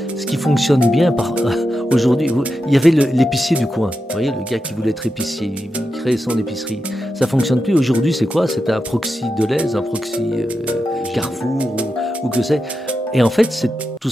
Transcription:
0.00 0.45 A4 medium
0.09 0.46 G4 medium
0.09 maracas medium
0.27 0.64 A#3 medium
0.27 maracas medium
0.45 0.82 A#3 medium
0.45 1.00 G5 medium
0.64 maracas medium
0.81 1.18 F4 medium
0.81 1.36 F5 medium
0.81 maracas medium
0.99 1.35 A#3 medium
0.99 1.55 D5 medium
0.99 1.55 D#5 medium
1.19 maracas medium
1.36 1.73 A#3 medium
1.36 1.73 F4 medium
1.36 1.53 A#4 medium
1.36 maracas medium
1.54 1.90 A#4 medium
1.73 2.28 D#5 medium
1.91 2.28 A#4 medium
1.91 2.26 A#4 medium
1.91 maracas medium
2.09 2.64 C5 medium
2.27 2.64 A#4 medium
2.27 maracas medium
2.45 2.82 C4 medium
2.45 maracas medium
2.63 3.19 A5 medium
2.82 maracas medium
2.99 3.37 G4 medium
2.99 3.54 D#5 medium
2.99 maracas medium
3.18 3.73 F5 medium
3.37 maracas medium
3.55 3.92 G4 medium
3.55 4.09 D#5 medium
3.55 maracas medium
3.73 4.09 C5 medium
3.92 maracas medium
4.10 4.47 C5 medium
4.10 4.65 D#5 medium
4.10 maracas medium
4.28 4.83 A5 medium
4.46 maracas medium
4.64 5.01 D#3 medium
4.64 maracas medium
4.82 5.38 C5 medium
5.02 maracas medium
5.19 5.56 A#3 medium
5.19 5.74 G4 medium
5.19 maracas medium
5.38 5.93 A4 medium
5.57 maracas medium
5.75 6.11 A#3 medium
5.75 6.28 G4 medium
5.75 maracas medium
5.93 6.28 D#4 medium
6.11 maracas medium
6.29 6.66 D#4 medium
6.29 6.84 G4 medium
6.29 maracas medium
6.47 7.02 C5 medium
6.67 maracas medium
6.84 7.21 G3 medium
6.84 maracas medium
7.02 7.57 D#5 medium
7.22 maracas medium
7.39 7.75 D4 medium
7.39 7.92 A#4 medium
7.39 maracas medium
7.57 8.12 C5 medium
7.76 maracas medium
7.94 8.30 D4 medium
7.94 8.47 A#4 medium
7.94 maracas medium
8.12 8.47 G4 medium
8.31 maracas medium
8.48 8.85 G4 medium
8.48 9.03 A#4 medium
8.48 maracas medium
8.67 9.22 D#5 medium
8.85 maracas medium
9.04 9.40 A#3 medium
9.04 maracas medium
9.23 9.77 G5 medium
9.41 maracas medium
9.59 9.95 F4 medium
9.59 10.12 D5 medium
9.59 maracas medium
9.77 10.32 D#5 medium
9.95 maracas medium
10.13 10.50 F4 medium
10.13 10.67 D5 medium
10.13 maracas medium
10.32 10.67 A#4 medium
10.50 maracas medium
10.67 11.05 A#4 medium
10.67 11.23 D5 medium
10.67 maracas medium
10.86 11.41 G5 medium
11.05 maracas medium
11.23 11.60 C4 medium
11.23 maracas medium
11.41 11.78 C4 medium
11.41 11.96 A5 medium
11.60 11.95 D#5 medium
11.60 maracas medium
11.78 12.15 G4 medium
11.78 12.32 D#5 medium
11.78 maracas medium
11.96 12.32 C4 medium
11.96 12.51 D#5 medium
11.96 12.51 F5 medium
12.15 maracas medium
12.33 12.70 C4 medium
12.33 12.69 G4 medium
12.33 12.87 D#5 medium
12.33 maracas medium
12.52 12.87 C5 medium
12.52 13.07 G5 medium
12.69 13.24 D#5 medium
12.69 maracas medium
12.88 13.23 C5 medium
12.88 13.25 C5 medium
12.88 13.43 D#5 medium
12.88 maracas medium
13.07 13.61 A5 medium
13.24 13.61 C5 medium
13.24 maracas medium
13.43 13.80 D#3 medium
13.43 maracas medium
13.61 13.97 D#3 medium
13.61 13.97 C5 medium
13.79 13.97 G4 medium
13.79 maracas medium

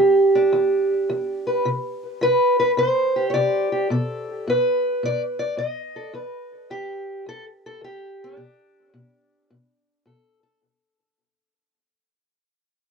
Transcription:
0.00 0.49 E2 medium
0.00 1.65 G4 medium
0.35 1.64 D4 soft
0.53 1.05 E2 medium
1.10 1.62 E2 medium
1.47 1.68 B4 soft
1.65 2.18 C3 medium
2.21 2.74 C3 medium
2.21 2.58 B4 medium
2.59 2.71 B4 medium
2.77 3.30 C3 medium
2.77 3.29 C5 medium
3.16 3.71 G4 soft
3.30 3.33 C#5 medium
3.30 3.90 D5 medium
3.35 3.87 C3 medium
3.72 3.88 G4 soft
3.90 4.42 B2 medium
3.90 4.47 A4 medium
4.47 4.99 B2 medium
4.47 5.60 B4 medium
5.03 5.55 B2 medium
5.03 5.21 D5 loud
5.39 5.58 D5 medium
5.57 6.10 B2 medium
5.57 6.14 D#5 medium
5.96 6.13 A4 soft
6.14 6.66 E2 medium
6.14 9.65 B4 soft
6.70 7.23 E2 medium
6.70 7.27 G4 medium
7.26 7.79 E2 medium
7.26 7.45 A4 loud
7.66 7.84 A4 loud
7.81 8.34 E2 medium
7.81 8.40 G4 medium
8.24 10.65 D4 medium
8.37 8.90 B2 medium
8.94 9.47 B2 medium
9.50 10.03 B2 medium
10.06 10.58 B2 medium
10.06 10.42 A4 soft
10.43 10.60 A4 soft

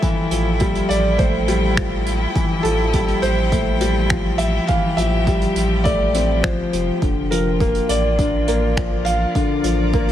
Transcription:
0.00 0.30 E3 medium
0.00 0.32 F3 medium
0.00 10.11 F3 medium
0.00 0.61 G3 loud
0.00 1.19 A3 medium
0.00 7.02 E4 loud
0.00 3.29 A4 medium
0.00 0.94 E5 loud
0.00 9.20 G5 medium
0.00 kick loud
0.00 closed hi-hat medium
0.31 0.81 A1 medium
0.31 0.59 F3 medium
0.31 closed hi-hat medium
0.60 0.89 G3 loud
0.60 kick loud
0.60 closed hi-hat medium
0.75 closed hi-hat medium
0.89 2.27 A1 medium
0.89 1.19 D5 loud
0.89 closed hi-hat medium
1.18 1.36 A3 medium
1.18 2.02 C5 medium
1.18 kick loud
1.18 closed hi-hat medium
1.48 1.76 G3 loud
1.48 closed hi-hat medium
1.77 2.05 F3 medium
1.77 finger snap medium
1.77 kick loud
1.77 closed hi-hat medium
2.06 closed hi-hat medium
2.36 2.63 E3 medium
2.36 kick loud
2.36 closed hi-hat medium
2.63 3.14 A1 medium
2.63 2.93 F3 medium
2.63 3.24 A4 loud
2.63 closed hi-hat medium
2.93 3.22 G3 loud
2.93 kick loud
2.93 closed hi-hat medium
3.08 8.04 G4 medium
3.08 closed hi-hat soft
3.22 4.59 A1 medium
3.22 4.43 C5 loud
3.22 closed hi-hat medium
3.52 3.69 A3 medium
3.52 kick loud
3.52 closed hi-hat medium
3.81 4.09 G3 loud
3.81 closed hi-hat medium
4.09 4.38 F3 medium
4.09 finger snap medium
4.09 kick loud
4.09 closed hi-hat medium
4.38 4.69 E5 loud
4.38 closed hi-hat medium
4.67 4.97 E3 medium
4.67 4.98 F5 loud
4.67 kick loud
4.67 closed hi-hat medium
4.97 5.47 A1 medium
4.97 5.26 F3 medium
4.97 5.87 E5 loud
4.97 closed hi-hat medium
5.27 5.55 G3 loud
5.27 kick loud
5.27 closed hi-hat medium
5.41 closed hi-hat medium
5.56 6.43 A1 medium
5.56 closed hi-hat medium
5.84 6.02 A3 medium
5.84 6.45 D5 loud
5.84 kick loud
5.84 closed hi-hat medium
6.14 6.31 C4 medium
6.14 closed hi-hat medium
6.42 6.62 A1 loud
6.42 6.71 F3 loud
6.42 6.84 C5 medium
6.42 finger snap medium
6.42 kick loud
6.42 closed hi-hat medium
6.73 6.91 F1 medium
6.73 6.89 F3 medium
6.73 closed hi-hat medium
7.02 7.80 F1 medium
7.02 7.29 D3 medium
7.02 kick loud
7.02 closed hi-hat medium
7.31 7.59 F3 medium
7.31 7.91 A#4 medium
7.31 closed hi-hat medium
7.46 10.11 F4 medium
7.60 7.88 A#3 loud
7.60 kick loud
7.60 closed hi-hat medium
7.75 closed hi-hat soft
7.89 9.26 A1 medium
7.89 9.09 D5 loud
7.89 closed hi-hat medium
8.18 8.35 D4 medium
8.18 kick medium
8.18 closed hi-hat medium
8.26 10.11 A#4 medium
8.48 8.75 A#3 loud
8.48 closed hi-hat medium
8.77 9.04 F3 medium
8.77 finger snap medium
8.77 kick loud
8.77 closed hi-hat medium
8.93 10.11 D5 medium
9.05 10.11 F5 loud
9.05 closed hi-hat medium
9.35 9.63 D3 medium
9.35 kick loud
9.35 closed hi-hat medium
9.63 10.11 A1 medium
9.63 9.92 F3 medium
9.63 closed hi-hat medium
9.93 10.11 A#3 loud
9.93 kick loud
9.93 closed hi-hat medium

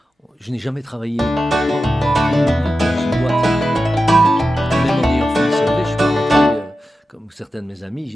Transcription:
1.19 1.64 D2 medium
1.19 1.50 D3 medium
1.19 1.50 D4 medium
1.37 1.81 A3 medium
1.51 1.68 D3 medium
1.51 1.61 A3 medium
1.51 1.68 A3 medium
1.51 1.98 D4 medium
1.51 1.69 D4 medium
1.51 1.61 F#4 medium
1.51 1.67 F#4 medium
1.51 1.62 D5 medium
1.51 1.62 F#5 loud
1.68 2.13 D3 medium
1.68 1.84 D4 soft
1.68 1.83 F#4 medium
1.83 2.11 C#2 medium
1.83 2.45 A2 medium
1.83 2.14 A3 medium
2.01 2.32 D4 medium
2.01 2.15 B4 medium
2.15 2.43 D2 medium
2.15 2.46 D3 medium
2.15 2.25 A3 medium
2.15 2.48 A3 medium
2.15 2.46 A3 medium
2.15 2.47 D4 loud
2.15 2.25 F#4 medium
2.15 2.47 F#4 medium
2.15 2.32 C#5 medium
2.15 2.26 D5 medium
2.15 2.26 F#5 medium
2.33 2.48 D4 medium
2.33 2.46 D5 medium
2.47 2.92 E2 loud
2.47 3.09 E2 medium
2.47 2.94 B3 medium
2.47 2.58 E5 medium
2.66 2.79 E4 medium
2.79 3.10 E3 medium
2.79 3.11 G#3 loud
2.79 2.89 B3 medium
2.79 3.11 B3 medium
2.79 2.90 E4 medium
2.79 2.96 E4 medium
2.79 3.11 E4 loud
2.79 2.90 B4 medium
2.79 2.90 G#5 loud
2.98 3.11 E4 medium
3.11 3.56 B1 medium
3.11 3.73 B2 medium
3.11 3.42 E4 medium
3.29 3.73 G#3 medium
3.29 3.43 E4 medium
3.43 3.74 E3 medium
3.43 3.74 G#3 medium
3.43 3.53 B3 medium
3.43 3.75 B3 medium
3.43 3.60 E4 medium
3.43 3.54 E4 medium
3.43 3.75 E4 loud
3.43 3.60 G#4 medium
3.43 3.54 B4 medium
3.43 3.54 G#5 loud
3.61 3.76 E4 medium
3.61 3.75 B4 medium
3.75 4.20 A1 medium
3.75 4.37 A2 medium
3.75 4.22 C#4 medium
3.75 3.86 C#5 medium
3.85 3.96 E5 medium
3.94 4.37 E4 medium
3.94 4.07 G5 medium
4.08 4.24 E3 medium
4.08 4.25 G3 loud
4.08 4.17 A3 medium
4.08 4.25 C#4 medium
4.08 4.18 E4 medium
4.08 4.23 E4 loud
4.08 4.54 G4 medium
4.08 4.18 C#5 loud
4.08 4.18 G5 loud
4.08 4.25 B5 loud
4.25 4.68 C#4 medium
4.25 4.40 C#4 soft
4.25 4.39 E4 medium
4.25 4.39 A5 medium
4.39 4.84 E1 medium
4.39 5.01 E2 medium
4.39 4.85 E4 medium
4.39 4.56 G5 medium
4.56 4.88 G3 medium
4.56 4.71 B4 medium
4.70 5.02 E3 medium
4.70 5.02 G3 medium
4.70 4.81 A3 medium
4.70 5.03 C#4 medium
4.70 5.02 C#4 loud
4.70 4.81 E4 medium
4.70 5.02 E4 loud
4.70 4.81 C#5 loud
4.70 4.88 E5 medium
4.70 4.82 G5 medium
4.88 5.03 G3 medium
4.88 5.02 G5 loud
5.03 5.48 D2 loud
5.03 5.34 D3 medium
5.03 5.49 A3 medium
5.03 5.52 F#5 medium
5.21 5.35 D4 medium
5.35 5.66 D3 loud
5.35 5.45 A3 medium
5.35 5.66 A3 medium
5.35 5.66 D4 medium
5.35 5.45 F#4 medium
5.35 5.66 F#4 medium
5.35 5.45 D5 medium
5.35 5.45 F#5 medium
5.52 5.96 A3 medium
5.52 5.82 D5 medium
5.67 6.11 A1 medium
5.67 6.28 A2 medium
5.67 5.83 D4 medium
5.85 6.15 D4 medium
5.98 6.29 D3 medium
5.98 6.30 D3 medium
5.98 6.08 A3 medium
5.98 6.29 A3 medium
5.98 6.30 D4 medium
5.98 6.09 F#4 medium
5.98 6.30 F#4 medium
5.98 6.09 D5 loud
5.98 6.09 F#5 loud
6.16 6.31 D4 medium
6.30 6.47 D2 loud
6.30 6.44 D3 medium
6.30 6.44 A3 medium
6.30 6.47 A3 medium
6.30 6.44 A3 medium
6.30 6.45 D4 medium
6.30 6.48 D4 medium
6.30 6.45 F#4 medium
6.30 6.47 D5 medium
6.30 6.45 D5 loud
6.30 6.45 F#5 loud
6.35 6.49 F#4 medium
6.35 6.50 A4 medium

